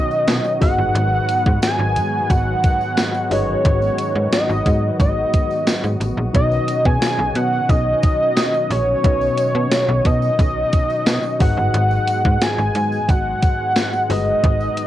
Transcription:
Already playing: B2 D#3 F#3 B3 C#4 D#4 F#4 B4 C#5 D#5
0.11 tambourine
0.28 B2, snare, closed hi-hat, tambourine
0.44 tambourine
0.60 G#1 G#2 G#3 D#4 F#4 G#4 B4 D#5 F#5, kick, open hi-hat, tambourine
0.78 G1
0.95 G#1, closed hi-hat
1.29 closed hi-hat, tambourine
1.46 G#2, kick
1.62 G#5, snare, closed hi-hat, tambourine
1.79 G#1
1.96 G#2, closed hi-hat, tambourine
2.30 G#1 F#5, kick, closed hi-hat, tambourine
2.63 kick, closed hi-hat, tambourine
2.81 tambourine
2.97 snare, closed hi-hat, tambourine
3.14 tambourine
3.30 G1 G#3 D#4 F#4 G#4 B4 C#5 D#5, open hi-hat, tambourine
3.65 G#1, kick, closed hi-hat
3.82 tambourine
3.98 closed hi-hat, tambourine
4.15 G#2
4.32 D#5, snare, closed hi-hat, tambourine
4.49 G#1, tambourine
4.66 G#2, kick, closed hi-hat, tambourine
5.00 G#1 D#5, kick, closed hi-hat, tambourine
5.33 kick, closed hi-hat, tambourine
5.51 tambourine
5.67 snare, closed hi-hat, tambourine
5.84 G#2, tambourine
6.00 A1, closed hi-hat, tambourine
6.17 A#1
6.33 B1 B2 C#4 D#4 F#4 B4 C#5 D#5, kick, closed hi-hat
6.52 tambourine
6.68 closed hi-hat, tambourine
6.85 B2 G#5, kick
7.02 snare, closed hi-hat, tambourine
7.19 B1
7.35 B2 F#5, closed hi-hat, tambourine
7.69 B1 D#5, kick, closed hi-hat, tambourine
8.03 kick, closed hi-hat, tambourine
8.37 snare, closed hi-hat, tambourine
8.54 tambourine
8.70 A#1 C#5, open hi-hat, tambourine
9.03 B1 B2 D#4 F#4 B4 C#5 D#5, kick, closed hi-hat
9.21 tambourine
9.38 closed hi-hat, tambourine
9.55 B2
9.71 snare, closed hi-hat, tambourine
9.88 B1
10.05 B2 D#5, kick, closed hi-hat, tambourine
10.22 tambourine
10.39 B1, kick, closed hi-hat, tambourine
10.72 kick, closed hi-hat, tambourine
10.90 tambourine
11.06 B2, snare, closed hi-hat, tambourine
11.23 tambourine
11.39 G#1 G#2 G#3 D#4 F#4 G#4 B4 D#5 F#5, kick, open hi-hat, tambourine
11.57 G1
11.74 G#1, closed hi-hat
11.91 tambourine
12.07 closed hi-hat, tambourine
12.25 G#2, kick
12.41 G#5, snare, closed hi-hat, tambourine
12.58 G#1, tambourine
12.75 G#2, closed hi-hat, tambourine
12.92 tambourine
13.09 G#1 F#5, kick, closed hi-hat, tambourine
13.42 kick, closed hi-hat, tambourine
13.76 snare, closed hi-hat, tambourine
13.93 tambourine
14.09 G1 G#3 D#4 F#4 G#4 B4 D#5, open hi-hat, tambourine
14.44 G#1, kick, closed hi-hat
14.60 tambourine
14.77 closed hi-hat, tambourine

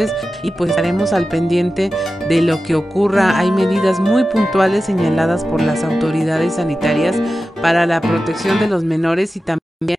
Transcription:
Already playing: C3
0.07 D5
0.23 D#5
0.56 G4
0.69 G2 D5
0.84 F5
0.99 D5
1.15 D#5
1.30 F5
1.91 G2 D5
2.06 F5
2.21 D5
2.36 D#5
2.51 F5
2.70 G4 A#4
3.14 A3 A4
3.30 C5
3.60 A#4
3.75 C5
3.92 F4
4.06 D5
4.36 C3 G3 D4 D#4 C5
4.66 A4
4.97 G2 G3 A#3 D4 G4
5.44 A#3
5.58 G2 D3 G3 A#3 D4 G4
5.74 G3 A#3 D4 G4
5.89 G3 A#3 D4 G4
6.04 G3 A#3 D4 G4
6.20 muted nylon-string guitar stroke
6.36 G3 A#3 D4 G4
6.81 G2 D3 G3 A#3 D4 G4
6.96 G3 A#3 D4 G4
7.11 G3 A#3 D4 G4
7.26 G3 A#3 D4 G4
7.42 muted nylon-string guitar stroke
7.56 G3 A#3 D4 G4
8.02 A2 C3 F3 C4 D#4 A4
8.18 F3 C4 D#4 A4
8.33 F3 C4 D#4 A4
8.39 C3 F3 C4 D#4 A4
8.44 C3 F3 C4 D#4 A4
8.48 A2 C3 F3 C4 D#4 A4
8.64 muted nylon-string guitar stroke

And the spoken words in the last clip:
y pues estaremos al pendiente de lo que ocurra. Hay medidas muy puntuales señaladas por las autoridades sanitarias para la protección de los menores y también